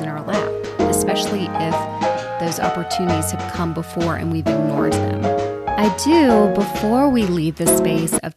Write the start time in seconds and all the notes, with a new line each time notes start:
Already playing: A#1 G#3 A#3 C#4 E4 A#4 C#5 F#5
0.28 D5
0.33 G#1 G#4 A#4 D#5, kick, snare, hi-hat pedal
0.63 snare
0.79 F1 F3 G#3 A#3 D#4 G#4 A#4 F5, brush sweep, kick, snare
1.08 A#4 D#5 G5, muted upright bass stroke
1.24 G1, kick, snare, hi-hat pedal
1.55 G#5
1.70 G#1 D#5 G5 A#5, brush sweep, kick, snare
2.01 C5 D#5 G#5, snare, ride
2.15 A#1, hi-hat pedal
2.46 snare
2.62 F2 A4 D#5 F#5, brush sweep, kick, snare
2.91 F5
3.07 F#2 A4 D#5 F#5, kick, snare, hi-hat pedal
3.39 snare
3.54 F2, brush sweep, kick, snare
4.00 F#2, kick, snare, hi-hat pedal
4.45 A#2 A3 C#4 D4 E4, brush sweep, kick, snare
4.77 A#3 C#4 D#4 G#4
4.91 G2 G5, kick, snare, hi-hat pedal
5.22 G#4 C#5 F5, snare
5.37 G#2, brush sweep, kick, snare
5.67 G#5, kick
5.82 F2 A#5, kick, snare, hi-hat pedal
6.12 A#5, snare
6.24 G5
6.29 D#2 F#3 A#3 C#4 F4 C#5 F5 G#5, brush sweep, kick, snare
6.59 snare
6.74 C#2, kick, snare, hi-hat pedal
7.20 D2, brush sweep, kick, snare
7.66 A1 F#3 A3 C4 E4, kick, snare, hi-hat pedal
7.96 snare
8.12 C#2 G#3 A#3 D#4 F4, brush sweep, kick, snare